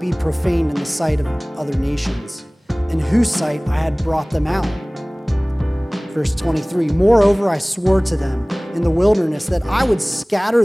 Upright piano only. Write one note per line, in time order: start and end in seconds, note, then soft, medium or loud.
0.11 0.41 D3 medium
0.11 0.42 F3 medium
0.11 0.42 A3 medium
0.11 0.42 C4 medium
0.11 0.42 F4 loud
0.44 1.19 D3 medium
0.44 1.19 F3 medium
0.44 1.19 A3 medium
0.44 1.20 C4 medium
0.44 1.20 F4 loud
1.25 2.43 D3 medium
1.25 2.43 F3 medium
1.25 2.43 A3 medium
1.25 2.44 C4 medium
1.25 2.44 F4 loud
2.69 2.99 D3 medium
2.69 2.99 F3 medium
2.69 3.00 A3 medium
2.69 3.00 C4 medium
2.69 3.00 F4 loud
3.02 3.32 D3 medium
3.02 3.32 F3 medium
3.02 3.32 A3 medium
3.02 3.32 C4 medium
3.02 3.32 F4 medium
3.35 4.39 D3 medium
3.35 4.39 F3 medium
3.35 4.39 A3 medium
3.35 4.39 C4 medium
3.35 4.40 F4 loud
4.47 4.91 D3 medium
4.47 4.92 F3 medium
4.47 4.92 A3 medium
4.47 4.92 C4 medium
4.47 4.92 F4 loud
4.93 5.24 D3 medium
4.93 5.25 F3 medium
4.93 5.25 A3 medium
4.93 5.25 C4 medium
4.93 5.25 F4 medium
5.29 5.58 C3 medium
5.29 5.58 E3 medium
5.29 5.59 G3 medium
5.29 5.59 B3 medium
5.29 5.59 D4 loud
5.59 6.35 C3 medium
5.59 6.35 E3 medium
5.59 6.35 G3 medium
5.59 6.35 B3 medium
5.59 6.36 D4 loud
6.40 7.59 C3 medium
6.40 7.59 E3 medium
6.40 7.59 G3 medium
6.40 7.59 B3 medium
6.40 7.59 D4 loud
7.85 8.15 C3 medium
7.85 8.16 E3 medium
7.85 8.16 G3 medium
7.85 8.16 B3 medium
7.85 8.16 D4 loud
8.18 8.48 C3 medium
8.18 8.48 E3 medium
8.18 8.48 G3 medium
8.18 8.49 B3 medium
8.18 8.49 D4 loud
8.50 9.55 E3 medium
8.50 9.55 G3 medium
8.50 9.55 B3 medium
8.50 9.55 C4 loud
8.50 9.55 D4 loud
9.63 10.08 C3 loud
9.63 10.08 E3 medium
9.63 10.08 G3 medium
9.63 10.08 B3 medium
9.63 10.08 D4 loud
10.10 10.24 C3 medium
10.10 10.24 E3 medium
10.10 10.24 G3 medium
10.10 10.24 B3 medium
10.10 10.24 D4 medium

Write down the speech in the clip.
be profaned in the sight of other nations, in whose sight I had brought them out. Verse 23 Moreover, I swore to them in the wilderness that I would scatter